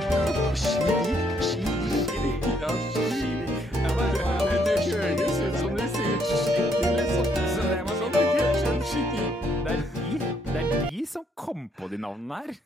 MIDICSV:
0, 0, Header, 1, 5, 480
1, 0, Start_track
1, 0, Key_signature, -2, "major"
1, 0, Tempo, 258956
1, 1120, Time_signature, 4, 2, 24, 8
1, 20191, End_track
2, 0, Start_track
2, 0, Title_t, "Steel-string acoustic guitar"
2, 0, Program_c, 0, 25
2, 0, Note_on_c, 0, 74, 95
2, 194, Note_off_c, 0, 74, 0
2, 218, Note_on_c, 0, 72, 90
2, 448, Note_off_c, 0, 72, 0
2, 494, Note_on_c, 0, 75, 87
2, 913, Note_off_c, 0, 75, 0
2, 1194, Note_on_c, 0, 74, 89
2, 1485, Note_off_c, 0, 74, 0
2, 1497, Note_on_c, 0, 72, 72
2, 1632, Note_off_c, 0, 72, 0
2, 1643, Note_on_c, 0, 70, 82
2, 1905, Note_off_c, 0, 70, 0
2, 1933, Note_on_c, 0, 69, 78
2, 2800, Note_off_c, 0, 69, 0
2, 3083, Note_on_c, 0, 65, 84
2, 3555, Note_off_c, 0, 65, 0
2, 3573, Note_on_c, 0, 74, 90
2, 3666, Note_off_c, 0, 74, 0
2, 3855, Note_on_c, 0, 72, 97
2, 4274, Note_off_c, 0, 72, 0
2, 4506, Note_on_c, 0, 70, 78
2, 4941, Note_off_c, 0, 70, 0
2, 4982, Note_on_c, 0, 72, 92
2, 5466, Note_off_c, 0, 72, 0
2, 5475, Note_on_c, 0, 69, 80
2, 5743, Note_off_c, 0, 69, 0
2, 5759, Note_on_c, 0, 67, 74
2, 6376, Note_off_c, 0, 67, 0
2, 6941, Note_on_c, 0, 69, 83
2, 7196, Note_off_c, 0, 69, 0
2, 7208, Note_on_c, 0, 70, 80
2, 7677, Note_off_c, 0, 70, 0
2, 7694, Note_on_c, 0, 72, 87
2, 8115, Note_off_c, 0, 72, 0
2, 8147, Note_on_c, 0, 74, 83
2, 8626, Note_off_c, 0, 74, 0
2, 8633, Note_on_c, 0, 72, 83
2, 8826, Note_off_c, 0, 72, 0
2, 8838, Note_on_c, 0, 75, 90
2, 8931, Note_off_c, 0, 75, 0
2, 9125, Note_on_c, 0, 74, 87
2, 9587, Note_off_c, 0, 74, 0
2, 9595, Note_on_c, 0, 72, 81
2, 9768, Note_off_c, 0, 72, 0
2, 9788, Note_on_c, 0, 65, 83
2, 10481, Note_off_c, 0, 65, 0
2, 10720, Note_on_c, 0, 70, 88
2, 10812, Note_off_c, 0, 70, 0
2, 11014, Note_on_c, 0, 72, 92
2, 11454, Note_off_c, 0, 72, 0
2, 11493, Note_on_c, 0, 74, 93
2, 11976, Note_off_c, 0, 74, 0
2, 11984, Note_on_c, 0, 75, 90
2, 12420, Note_off_c, 0, 75, 0
2, 12447, Note_on_c, 0, 74, 83
2, 12634, Note_off_c, 0, 74, 0
2, 12658, Note_on_c, 0, 77, 99
2, 12751, Note_off_c, 0, 77, 0
2, 12936, Note_on_c, 0, 75, 89
2, 13409, Note_off_c, 0, 75, 0
2, 13426, Note_on_c, 0, 74, 95
2, 13604, Note_off_c, 0, 74, 0
2, 13635, Note_on_c, 0, 66, 82
2, 14325, Note_off_c, 0, 66, 0
2, 14607, Note_on_c, 0, 65, 86
2, 15076, Note_on_c, 0, 74, 94
2, 15080, Note_off_c, 0, 65, 0
2, 15544, Note_on_c, 0, 72, 88
2, 15554, Note_off_c, 0, 74, 0
2, 15792, Note_off_c, 0, 72, 0
2, 15827, Note_on_c, 0, 67, 74
2, 16023, Note_off_c, 0, 67, 0
2, 16041, Note_on_c, 0, 69, 81
2, 16134, Note_off_c, 0, 69, 0
2, 16321, Note_on_c, 0, 70, 81
2, 17944, Note_off_c, 0, 70, 0
2, 20191, End_track
3, 0, Start_track
3, 0, Title_t, "Violin"
3, 0, Program_c, 1, 40
3, 9748, Note_on_c, 1, 60, 69
3, 10459, Note_off_c, 1, 60, 0
3, 10751, Note_on_c, 1, 65, 72
3, 10869, Note_off_c, 1, 65, 0
3, 11021, Note_on_c, 1, 69, 71
3, 11458, Note_off_c, 1, 69, 0
3, 11494, Note_on_c, 1, 70, 82
3, 11934, Note_off_c, 1, 70, 0
3, 11969, Note_on_c, 1, 70, 82
3, 12412, Note_off_c, 1, 70, 0
3, 12442, Note_on_c, 1, 70, 75
3, 12631, Note_off_c, 1, 70, 0
3, 12642, Note_on_c, 1, 70, 87
3, 12938, Note_off_c, 1, 70, 0
3, 12938, Note_on_c, 1, 70, 80
3, 13398, Note_off_c, 1, 70, 0
3, 13409, Note_on_c, 1, 70, 75
3, 13581, Note_off_c, 1, 70, 0
3, 13592, Note_on_c, 1, 63, 72
3, 14302, Note_off_c, 1, 63, 0
3, 14576, Note_on_c, 1, 60, 74
3, 15017, Note_off_c, 1, 60, 0
3, 15060, Note_on_c, 1, 69, 83
3, 15499, Note_off_c, 1, 69, 0
3, 15516, Note_on_c, 1, 69, 79
3, 15777, Note_off_c, 1, 69, 0
3, 15788, Note_on_c, 1, 63, 70
3, 15970, Note_off_c, 1, 63, 0
3, 15981, Note_on_c, 1, 65, 64
3, 16271, Note_off_c, 1, 65, 0
3, 16271, Note_on_c, 1, 65, 74
3, 17919, Note_off_c, 1, 65, 0
3, 19620, Note_on_c, 1, 70, 81
3, 19844, Note_on_c, 1, 74, 71
3, 19872, Note_off_c, 1, 70, 0
3, 20088, Note_off_c, 1, 74, 0
3, 20099, Note_on_c, 1, 77, 78
3, 20191, Note_off_c, 1, 77, 0
3, 20191, End_track
4, 0, Start_track
4, 0, Title_t, "Steel-string acoustic guitar"
4, 0, Program_c, 2, 25
4, 181, Note_on_c, 2, 48, 70
4, 185, Note_on_c, 2, 51, 72
4, 189, Note_on_c, 2, 55, 72
4, 190, Note_on_c, 2, 67, 68
4, 191, Note_on_c, 2, 60, 74
4, 203, Note_on_c, 2, 69, 69
4, 510, Note_off_c, 2, 48, 0
4, 512, Note_off_c, 2, 51, 0
4, 514, Note_off_c, 2, 55, 0
4, 514, Note_off_c, 2, 67, 0
4, 515, Note_off_c, 2, 60, 0
4, 521, Note_off_c, 2, 69, 0
4, 638, Note_on_c, 2, 48, 89
4, 646, Note_on_c, 2, 51, 81
4, 654, Note_on_c, 2, 55, 90
4, 657, Note_on_c, 2, 60, 91
4, 668, Note_on_c, 2, 69, 91
4, 669, Note_on_c, 2, 67, 103
4, 831, Note_off_c, 2, 48, 0
4, 835, Note_off_c, 2, 51, 0
4, 838, Note_off_c, 2, 55, 0
4, 840, Note_off_c, 2, 60, 0
4, 845, Note_off_c, 2, 69, 0
4, 846, Note_off_c, 2, 67, 0
4, 1129, Note_on_c, 2, 50, 63
4, 1146, Note_on_c, 2, 57, 69
4, 1150, Note_on_c, 2, 60, 62
4, 1151, Note_on_c, 2, 66, 64
4, 1161, Note_on_c, 2, 69, 70
4, 1464, Note_off_c, 2, 50, 0
4, 1472, Note_off_c, 2, 57, 0
4, 1474, Note_off_c, 2, 60, 0
4, 1475, Note_off_c, 2, 66, 0
4, 1480, Note_off_c, 2, 69, 0
4, 1597, Note_on_c, 2, 50, 95
4, 1609, Note_on_c, 2, 57, 87
4, 1609, Note_on_c, 2, 60, 91
4, 1620, Note_on_c, 2, 66, 101
4, 1625, Note_on_c, 2, 69, 101
4, 1790, Note_off_c, 2, 50, 0
4, 1796, Note_off_c, 2, 57, 0
4, 1796, Note_off_c, 2, 60, 0
4, 1801, Note_off_c, 2, 66, 0
4, 1804, Note_off_c, 2, 69, 0
4, 2097, Note_on_c, 2, 53, 72
4, 2116, Note_on_c, 2, 63, 77
4, 2117, Note_on_c, 2, 60, 69
4, 2120, Note_on_c, 2, 69, 77
4, 2428, Note_off_c, 2, 53, 0
4, 2437, Note_off_c, 2, 63, 0
4, 2438, Note_off_c, 2, 60, 0
4, 2439, Note_off_c, 2, 69, 0
4, 2578, Note_on_c, 2, 53, 77
4, 2581, Note_on_c, 2, 60, 91
4, 2592, Note_on_c, 2, 63, 86
4, 2592, Note_on_c, 2, 69, 82
4, 2760, Note_off_c, 2, 53, 0
4, 2762, Note_off_c, 2, 60, 0
4, 2767, Note_off_c, 2, 69, 0
4, 2768, Note_off_c, 2, 63, 0
4, 3042, Note_on_c, 2, 50, 64
4, 3055, Note_on_c, 2, 53, 59
4, 3060, Note_on_c, 2, 58, 55
4, 3061, Note_on_c, 2, 62, 65
4, 3063, Note_on_c, 2, 67, 66
4, 3380, Note_off_c, 2, 50, 0
4, 3387, Note_off_c, 2, 53, 0
4, 3389, Note_off_c, 2, 58, 0
4, 3390, Note_off_c, 2, 62, 0
4, 3391, Note_off_c, 2, 67, 0
4, 3527, Note_on_c, 2, 53, 91
4, 3530, Note_on_c, 2, 50, 86
4, 3546, Note_on_c, 2, 58, 81
4, 3548, Note_on_c, 2, 62, 88
4, 3548, Note_on_c, 2, 67, 96
4, 3715, Note_off_c, 2, 53, 0
4, 3716, Note_off_c, 2, 50, 0
4, 3725, Note_off_c, 2, 58, 0
4, 3726, Note_off_c, 2, 62, 0
4, 3726, Note_off_c, 2, 67, 0
4, 3995, Note_on_c, 2, 50, 65
4, 4000, Note_on_c, 2, 53, 64
4, 4004, Note_on_c, 2, 58, 67
4, 4010, Note_on_c, 2, 62, 63
4, 4017, Note_on_c, 2, 67, 71
4, 4337, Note_off_c, 2, 50, 0
4, 4339, Note_off_c, 2, 53, 0
4, 4342, Note_off_c, 2, 58, 0
4, 4344, Note_off_c, 2, 62, 0
4, 4348, Note_off_c, 2, 67, 0
4, 4476, Note_on_c, 2, 50, 81
4, 4476, Note_on_c, 2, 58, 91
4, 4480, Note_on_c, 2, 53, 86
4, 4491, Note_on_c, 2, 62, 93
4, 4493, Note_on_c, 2, 67, 86
4, 4670, Note_off_c, 2, 50, 0
4, 4670, Note_off_c, 2, 58, 0
4, 4672, Note_off_c, 2, 53, 0
4, 4677, Note_off_c, 2, 62, 0
4, 4678, Note_off_c, 2, 67, 0
4, 4987, Note_on_c, 2, 58, 56
4, 4994, Note_on_c, 2, 63, 60
4, 5005, Note_on_c, 2, 67, 58
4, 5007, Note_on_c, 2, 72, 69
4, 5314, Note_off_c, 2, 58, 0
4, 5317, Note_off_c, 2, 63, 0
4, 5322, Note_off_c, 2, 67, 0
4, 5323, Note_off_c, 2, 72, 0
4, 5460, Note_on_c, 2, 63, 88
4, 5466, Note_on_c, 2, 58, 81
4, 5476, Note_on_c, 2, 67, 93
4, 5480, Note_on_c, 2, 72, 95
4, 5643, Note_off_c, 2, 63, 0
4, 5645, Note_off_c, 2, 58, 0
4, 5650, Note_off_c, 2, 67, 0
4, 5652, Note_off_c, 2, 72, 0
4, 5945, Note_on_c, 2, 58, 59
4, 5951, Note_on_c, 2, 63, 68
4, 5959, Note_on_c, 2, 67, 68
4, 5972, Note_on_c, 2, 72, 70
4, 6273, Note_off_c, 2, 58, 0
4, 6276, Note_off_c, 2, 63, 0
4, 6280, Note_off_c, 2, 67, 0
4, 6286, Note_off_c, 2, 72, 0
4, 6433, Note_on_c, 2, 58, 87
4, 6438, Note_on_c, 2, 63, 85
4, 6444, Note_on_c, 2, 72, 89
4, 6445, Note_on_c, 2, 67, 99
4, 6609, Note_off_c, 2, 58, 0
4, 6612, Note_off_c, 2, 63, 0
4, 6615, Note_off_c, 2, 67, 0
4, 6615, Note_off_c, 2, 72, 0
4, 6905, Note_on_c, 2, 48, 53
4, 6911, Note_on_c, 2, 55, 66
4, 6920, Note_on_c, 2, 58, 72
4, 6929, Note_on_c, 2, 67, 68
4, 6932, Note_on_c, 2, 64, 66
4, 7233, Note_off_c, 2, 48, 0
4, 7236, Note_off_c, 2, 55, 0
4, 7241, Note_off_c, 2, 58, 0
4, 7245, Note_off_c, 2, 67, 0
4, 7247, Note_off_c, 2, 64, 0
4, 7379, Note_on_c, 2, 48, 75
4, 7379, Note_on_c, 2, 55, 89
4, 7381, Note_on_c, 2, 58, 93
4, 7396, Note_on_c, 2, 67, 100
4, 7398, Note_on_c, 2, 64, 87
4, 7562, Note_off_c, 2, 48, 0
4, 7562, Note_off_c, 2, 55, 0
4, 7564, Note_off_c, 2, 58, 0
4, 7571, Note_off_c, 2, 67, 0
4, 7572, Note_off_c, 2, 64, 0
4, 7867, Note_on_c, 2, 48, 63
4, 7879, Note_on_c, 2, 58, 69
4, 7880, Note_on_c, 2, 55, 64
4, 7880, Note_on_c, 2, 64, 67
4, 7886, Note_on_c, 2, 67, 74
4, 8194, Note_off_c, 2, 48, 0
4, 8200, Note_off_c, 2, 58, 0
4, 8201, Note_off_c, 2, 55, 0
4, 8201, Note_off_c, 2, 64, 0
4, 8204, Note_off_c, 2, 67, 0
4, 8327, Note_on_c, 2, 48, 77
4, 8330, Note_on_c, 2, 55, 84
4, 8345, Note_on_c, 2, 58, 86
4, 8348, Note_on_c, 2, 64, 86
4, 8362, Note_on_c, 2, 67, 87
4, 8517, Note_off_c, 2, 48, 0
4, 8518, Note_off_c, 2, 55, 0
4, 8525, Note_off_c, 2, 58, 0
4, 8527, Note_off_c, 2, 64, 0
4, 8534, Note_off_c, 2, 67, 0
4, 8828, Note_on_c, 2, 53, 59
4, 8843, Note_on_c, 2, 60, 70
4, 8849, Note_on_c, 2, 63, 57
4, 8858, Note_on_c, 2, 69, 65
4, 9155, Note_off_c, 2, 53, 0
4, 9163, Note_off_c, 2, 60, 0
4, 9165, Note_off_c, 2, 63, 0
4, 9170, Note_off_c, 2, 69, 0
4, 9287, Note_on_c, 2, 53, 87
4, 9299, Note_on_c, 2, 60, 88
4, 9303, Note_on_c, 2, 63, 90
4, 9310, Note_on_c, 2, 69, 88
4, 9477, Note_off_c, 2, 53, 0
4, 9483, Note_off_c, 2, 60, 0
4, 9485, Note_off_c, 2, 63, 0
4, 9488, Note_off_c, 2, 69, 0
4, 9758, Note_on_c, 2, 53, 62
4, 9765, Note_on_c, 2, 60, 65
4, 9772, Note_on_c, 2, 63, 70
4, 9783, Note_on_c, 2, 69, 72
4, 10100, Note_off_c, 2, 53, 0
4, 10104, Note_off_c, 2, 60, 0
4, 10107, Note_off_c, 2, 63, 0
4, 10113, Note_off_c, 2, 69, 0
4, 10243, Note_on_c, 2, 53, 92
4, 10257, Note_on_c, 2, 60, 83
4, 10262, Note_on_c, 2, 63, 94
4, 10263, Note_on_c, 2, 69, 95
4, 10435, Note_off_c, 2, 53, 0
4, 10442, Note_off_c, 2, 60, 0
4, 10444, Note_off_c, 2, 63, 0
4, 10445, Note_off_c, 2, 69, 0
4, 10718, Note_on_c, 2, 53, 60
4, 10720, Note_on_c, 2, 50, 58
4, 10733, Note_on_c, 2, 58, 63
4, 10739, Note_on_c, 2, 69, 70
4, 10742, Note_on_c, 2, 62, 57
4, 11061, Note_off_c, 2, 50, 0
4, 11061, Note_off_c, 2, 53, 0
4, 11068, Note_off_c, 2, 58, 0
4, 11071, Note_off_c, 2, 69, 0
4, 11072, Note_off_c, 2, 62, 0
4, 11199, Note_on_c, 2, 50, 85
4, 11211, Note_on_c, 2, 53, 76
4, 11220, Note_on_c, 2, 62, 88
4, 11222, Note_on_c, 2, 58, 85
4, 11222, Note_on_c, 2, 69, 94
4, 11393, Note_off_c, 2, 50, 0
4, 11399, Note_off_c, 2, 53, 0
4, 11404, Note_off_c, 2, 58, 0
4, 11404, Note_off_c, 2, 62, 0
4, 11405, Note_off_c, 2, 69, 0
4, 11664, Note_on_c, 2, 50, 71
4, 11678, Note_on_c, 2, 53, 66
4, 11682, Note_on_c, 2, 58, 66
4, 11694, Note_on_c, 2, 69, 68
4, 11697, Note_on_c, 2, 62, 68
4, 12013, Note_off_c, 2, 50, 0
4, 12021, Note_off_c, 2, 53, 0
4, 12022, Note_off_c, 2, 58, 0
4, 12029, Note_off_c, 2, 69, 0
4, 12030, Note_off_c, 2, 62, 0
4, 12163, Note_on_c, 2, 50, 85
4, 12173, Note_on_c, 2, 53, 91
4, 12182, Note_on_c, 2, 58, 84
4, 12183, Note_on_c, 2, 62, 89
4, 12191, Note_on_c, 2, 69, 84
4, 12355, Note_off_c, 2, 50, 0
4, 12361, Note_off_c, 2, 53, 0
4, 12365, Note_off_c, 2, 58, 0
4, 12365, Note_off_c, 2, 62, 0
4, 12369, Note_off_c, 2, 69, 0
4, 12643, Note_on_c, 2, 51, 60
4, 12650, Note_on_c, 2, 54, 56
4, 12655, Note_on_c, 2, 58, 69
4, 12679, Note_on_c, 2, 65, 65
4, 12983, Note_off_c, 2, 51, 0
4, 12987, Note_off_c, 2, 54, 0
4, 12989, Note_off_c, 2, 58, 0
4, 13001, Note_off_c, 2, 65, 0
4, 13127, Note_on_c, 2, 51, 88
4, 13135, Note_on_c, 2, 54, 78
4, 13141, Note_on_c, 2, 58, 90
4, 13151, Note_on_c, 2, 65, 99
4, 13317, Note_off_c, 2, 51, 0
4, 13321, Note_off_c, 2, 54, 0
4, 13324, Note_off_c, 2, 58, 0
4, 13329, Note_off_c, 2, 65, 0
4, 13633, Note_on_c, 2, 51, 65
4, 13642, Note_on_c, 2, 58, 67
4, 13650, Note_on_c, 2, 65, 70
4, 13651, Note_on_c, 2, 54, 67
4, 13958, Note_off_c, 2, 51, 0
4, 13963, Note_off_c, 2, 58, 0
4, 13967, Note_off_c, 2, 54, 0
4, 13967, Note_off_c, 2, 65, 0
4, 14115, Note_on_c, 2, 51, 91
4, 14125, Note_on_c, 2, 58, 96
4, 14129, Note_on_c, 2, 54, 90
4, 14134, Note_on_c, 2, 65, 91
4, 14292, Note_off_c, 2, 51, 0
4, 14296, Note_off_c, 2, 58, 0
4, 14298, Note_off_c, 2, 54, 0
4, 14301, Note_off_c, 2, 65, 0
4, 14599, Note_on_c, 2, 53, 57
4, 14607, Note_on_c, 2, 60, 71
4, 14621, Note_on_c, 2, 63, 58
4, 14634, Note_on_c, 2, 69, 76
4, 14921, Note_off_c, 2, 53, 0
4, 14926, Note_off_c, 2, 60, 0
4, 14932, Note_off_c, 2, 63, 0
4, 14939, Note_off_c, 2, 69, 0
4, 15082, Note_on_c, 2, 53, 88
4, 15095, Note_on_c, 2, 63, 100
4, 15097, Note_on_c, 2, 60, 97
4, 15107, Note_on_c, 2, 69, 90
4, 15255, Note_off_c, 2, 53, 0
4, 15261, Note_off_c, 2, 63, 0
4, 15262, Note_off_c, 2, 60, 0
4, 15267, Note_off_c, 2, 69, 0
4, 15546, Note_on_c, 2, 53, 62
4, 15557, Note_on_c, 2, 60, 69
4, 15564, Note_on_c, 2, 63, 76
4, 15567, Note_on_c, 2, 69, 72
4, 15875, Note_off_c, 2, 53, 0
4, 15880, Note_off_c, 2, 60, 0
4, 15884, Note_off_c, 2, 63, 0
4, 15885, Note_off_c, 2, 69, 0
4, 16027, Note_on_c, 2, 53, 86
4, 16043, Note_on_c, 2, 60, 88
4, 16054, Note_on_c, 2, 63, 92
4, 16057, Note_on_c, 2, 69, 104
4, 16208, Note_off_c, 2, 53, 0
4, 16215, Note_off_c, 2, 60, 0
4, 16221, Note_off_c, 2, 63, 0
4, 16222, Note_off_c, 2, 69, 0
4, 16514, Note_on_c, 2, 50, 62
4, 16517, Note_on_c, 2, 58, 66
4, 16518, Note_on_c, 2, 53, 58
4, 16521, Note_on_c, 2, 62, 70
4, 16527, Note_on_c, 2, 69, 68
4, 16839, Note_off_c, 2, 50, 0
4, 16840, Note_off_c, 2, 53, 0
4, 16840, Note_off_c, 2, 58, 0
4, 16842, Note_off_c, 2, 62, 0
4, 16845, Note_off_c, 2, 69, 0
4, 16991, Note_on_c, 2, 50, 86
4, 16994, Note_on_c, 2, 53, 84
4, 17006, Note_on_c, 2, 58, 92
4, 17007, Note_on_c, 2, 62, 92
4, 17019, Note_on_c, 2, 69, 95
4, 17169, Note_off_c, 2, 50, 0
4, 17171, Note_off_c, 2, 53, 0
4, 17177, Note_off_c, 2, 58, 0
4, 17177, Note_off_c, 2, 62, 0
4, 17183, Note_off_c, 2, 69, 0
4, 17470, Note_on_c, 2, 50, 60
4, 17474, Note_on_c, 2, 53, 68
4, 17484, Note_on_c, 2, 62, 69
4, 17486, Note_on_c, 2, 58, 75
4, 17501, Note_on_c, 2, 69, 71
4, 17797, Note_off_c, 2, 50, 0
4, 17798, Note_off_c, 2, 53, 0
4, 17804, Note_off_c, 2, 58, 0
4, 17804, Note_off_c, 2, 62, 0
4, 17812, Note_off_c, 2, 69, 0
4, 17944, Note_on_c, 2, 50, 78
4, 17958, Note_on_c, 2, 53, 81
4, 17958, Note_on_c, 2, 58, 94
4, 17961, Note_on_c, 2, 62, 87
4, 17961, Note_on_c, 2, 69, 87
4, 18126, Note_off_c, 2, 50, 0
4, 18132, Note_off_c, 2, 53, 0
4, 18133, Note_off_c, 2, 58, 0
4, 18134, Note_off_c, 2, 62, 0
4, 18134, Note_off_c, 2, 69, 0
4, 18427, Note_on_c, 2, 50, 60
4, 18432, Note_on_c, 2, 53, 59
4, 18434, Note_on_c, 2, 58, 59
4, 18442, Note_on_c, 2, 62, 61
4, 18451, Note_on_c, 2, 67, 62
4, 18755, Note_off_c, 2, 50, 0
4, 18757, Note_off_c, 2, 53, 0
4, 18758, Note_off_c, 2, 58, 0
4, 18762, Note_off_c, 2, 62, 0
4, 18767, Note_off_c, 2, 67, 0
4, 18909, Note_on_c, 2, 50, 76
4, 18909, Note_on_c, 2, 53, 89
4, 18915, Note_on_c, 2, 58, 91
4, 18924, Note_on_c, 2, 67, 92
4, 18925, Note_on_c, 2, 62, 86
4, 19088, Note_off_c, 2, 50, 0
4, 19088, Note_off_c, 2, 53, 0
4, 19091, Note_off_c, 2, 58, 0
4, 19095, Note_off_c, 2, 67, 0
4, 19096, Note_off_c, 2, 62, 0
4, 19382, Note_on_c, 2, 50, 63
4, 19386, Note_on_c, 2, 53, 61
4, 19396, Note_on_c, 2, 58, 73
4, 19397, Note_on_c, 2, 62, 63
4, 19404, Note_on_c, 2, 67, 72
4, 19712, Note_off_c, 2, 50, 0
4, 19714, Note_off_c, 2, 53, 0
4, 19718, Note_off_c, 2, 58, 0
4, 19719, Note_off_c, 2, 62, 0
4, 19722, Note_off_c, 2, 67, 0
4, 19854, Note_on_c, 2, 50, 82
4, 19854, Note_on_c, 2, 53, 82
4, 19866, Note_on_c, 2, 58, 87
4, 19867, Note_on_c, 2, 62, 88
4, 19870, Note_on_c, 2, 67, 92
4, 20039, Note_off_c, 2, 50, 0
4, 20040, Note_off_c, 2, 53, 0
4, 20046, Note_off_c, 2, 58, 0
4, 20046, Note_off_c, 2, 62, 0
4, 20048, Note_off_c, 2, 67, 0
4, 20191, End_track
5, 0, Start_track
5, 0, Title_t, "Upright bass"
5, 0, Program_c, 3, 32
5, 148, Note_on_c, 3, 39, 81
5, 620, Note_off_c, 3, 39, 0
5, 628, Note_on_c, 3, 36, 84
5, 1088, Note_off_c, 3, 36, 0
5, 1099, Note_on_c, 3, 38, 82
5, 1569, Note_off_c, 3, 38, 0
5, 1581, Note_on_c, 3, 39, 83
5, 2055, Note_off_c, 3, 39, 0
5, 2078, Note_on_c, 3, 41, 78
5, 2544, Note_off_c, 3, 41, 0
5, 2573, Note_on_c, 3, 45, 84
5, 3021, Note_off_c, 3, 45, 0
5, 3032, Note_on_c, 3, 34, 79
5, 3803, Note_off_c, 3, 34, 0
5, 3985, Note_on_c, 3, 29, 74
5, 4760, Note_off_c, 3, 29, 0
5, 4941, Note_on_c, 3, 34, 81
5, 5717, Note_off_c, 3, 34, 0
5, 5929, Note_on_c, 3, 33, 78
5, 6334, Note_off_c, 3, 33, 0
5, 6407, Note_on_c, 3, 34, 78
5, 6813, Note_off_c, 3, 34, 0
5, 6885, Note_on_c, 3, 36, 78
5, 7652, Note_off_c, 3, 36, 0
5, 7841, Note_on_c, 3, 38, 80
5, 8250, Note_off_c, 3, 38, 0
5, 8331, Note_on_c, 3, 40, 71
5, 8736, Note_off_c, 3, 40, 0
5, 8801, Note_on_c, 3, 41, 77
5, 9570, Note_off_c, 3, 41, 0
5, 9758, Note_on_c, 3, 36, 78
5, 10529, Note_off_c, 3, 36, 0
5, 10696, Note_on_c, 3, 34, 81
5, 11475, Note_off_c, 3, 34, 0
5, 11657, Note_on_c, 3, 29, 80
5, 12436, Note_off_c, 3, 29, 0
5, 12639, Note_on_c, 3, 39, 82
5, 13025, Note_off_c, 3, 39, 0
5, 13106, Note_on_c, 3, 36, 79
5, 13522, Note_off_c, 3, 36, 0
5, 13590, Note_on_c, 3, 38, 78
5, 14004, Note_off_c, 3, 38, 0
5, 14067, Note_on_c, 3, 39, 81
5, 14483, Note_off_c, 3, 39, 0
5, 14551, Note_on_c, 3, 41, 84
5, 15324, Note_off_c, 3, 41, 0
5, 15536, Note_on_c, 3, 36, 79
5, 16299, Note_off_c, 3, 36, 0
5, 16495, Note_on_c, 3, 34, 81
5, 17259, Note_off_c, 3, 34, 0
5, 17446, Note_on_c, 3, 29, 78
5, 18213, Note_off_c, 3, 29, 0
5, 18408, Note_on_c, 3, 34, 74
5, 19173, Note_off_c, 3, 34, 0
5, 19360, Note_on_c, 3, 29, 77
5, 20129, Note_off_c, 3, 29, 0
5, 20191, End_track
0, 0, End_of_file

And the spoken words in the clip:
Shidi. Shidi. Ja, shitty. Jeg må- Det, jeg må- det, det høres ut som de sier shitty, liksom. Så det jeg må minne om Sonic at det er Hedgehog de- shitty. det er, de, det er de som kom på de navnene her.